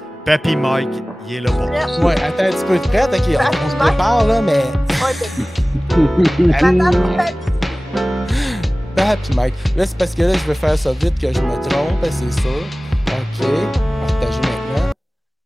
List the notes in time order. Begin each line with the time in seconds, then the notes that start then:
0.43 A2 F#3 B3 E4 F#4
1.46 D2 F#3 B3 E4 G#4, kick, closed hi-hat
1.50 B3
1.81 closed hi-hat
2.02 kick
2.16 E2, snare, closed hi-hat
2.48 F#3 B3 E4 G#4, closed hi-hat
2.53 C#4
2.83 F#2, kick, closed hi-hat
2.87 B3
3.18 G#2, kick, closed hi-hat
3.52 C#2 D4, snare, closed hi-hat
3.87 C#4, kick, closed hi-hat
4.20 D2, kick, closed hi-hat
4.54 closed hi-hat
4.75 kick
4.88 E2, snare, closed hi-hat
5.24 closed hi-hat
5.55 C#2, kick, closed hi-hat
5.89 F#3 B3 E4 A4, kick, closed hi-hat
6.25 C#2, snare, closed hi-hat
6.45 kick
6.59 closed hi-hat
6.91 D#2 G3 C4 F4 A4, kick, closed hi-hat
7.27 closed hi-hat
7.47 kick
7.61 C2, snare, closed hi-hat
7.93 G3 C4 F4 A4, closed hi-hat
8.29 A#1, kick, closed hi-hat
8.63 kick, closed hi-hat
8.97 G1, snare, closed hi-hat
9.31 kick, closed hi-hat
9.65 A1, kick, closed hi-hat
10.00 closed hi-hat
10.20 kick
10.33 B1, snare, closed hi-hat
10.54 closed hi-hat
10.67 kick, open hi-hat
11.01 C#2, kick, closed hi-hat
11.34 D#2 F#3 B3 E4 G4, kick, closed hi-hat
11.43 G#4
11.70 B1, snare, closed hi-hat
11.90 kick
12.04 C#2, closed hi-hat
12.37 D2, kick, closed hi-hat, crash
12.72 closed hi-hat
12.92 kick
13.06 A1, snare, closed hi-hat
13.39 F#3 B3 E4 G#4, closed hi-hat
13.43 C#4
13.74 C#2 A3, kick, closed hi-hat
14.09 kick, closed hi-hat
14.42 B1, snare, closed hi-hat
14.77 A1 C#4, kick, closed hi-hat